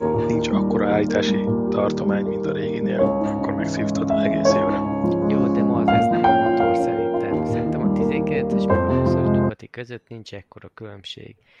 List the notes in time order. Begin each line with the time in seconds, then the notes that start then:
Already playing: D#2 A#4
0.14 A#2
0.33 D#3
0.52 G3
0.70 A#3
0.89 D#3
1.08 A#3
1.27 G3
1.47 A#2
1.67 G4
1.86 D#3
2.06 G3
2.26 A#3
2.44 D#3
2.63 A#3
2.82 G3
2.99 C#2 C#5
3.20 G#2
3.39 C#3
3.57 E3
3.76 G#3
3.95 C#3
4.10 G#3 E5
4.31 E3
4.45 C#5
4.50 C#2
4.67 G#2
4.85 C#3
5.03 F3
5.22 G#3
5.39 C#3
5.57 G#3
5.74 F3
5.88 F5
5.92 A#2
6.11 F3
6.24 C#4 G5
6.46 F4
6.60 A#4 F5
6.79 C#4
6.96 A#4
7.14 F4
7.31 D#2
7.49 A#2
7.66 D#3
7.83 G3
8.00 A#3
8.17 D#3
8.35 A#3
8.52 G3
8.70 F2 C5
8.88 C3
9.06 F3
9.25 G#3
9.43 C4